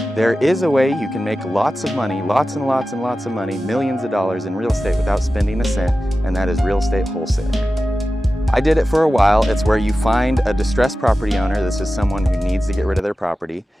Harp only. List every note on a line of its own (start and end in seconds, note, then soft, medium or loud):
0.00 0.20 G#3 medium
0.00 1.45 C4 medium
0.00 0.98 G#4 medium
0.00 1.24 C5 medium
0.00 0.58 G5 medium
0.21 0.97 G#3 medium
0.92 2.48 G5 loud
1.16 2.94 D#5 medium
1.39 3.28 C#5 medium
1.86 3.75 D#4 medium
2.10 3.98 C#4 medium
2.81 4.36 G5 medium
3.04 4.82 D#5 medium
3.28 5.19 C#5 medium
3.75 6.45 D#4 medium
3.99 6.88 C#4 medium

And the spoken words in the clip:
There is a way you can make lots of money, lots and lots and lots of money, millions of dollars in real estate without spending a cent, and that is real estate wholesaling. I did it for a while. It's where you find a distressed property owner. This is someone who needs to get rid of their property.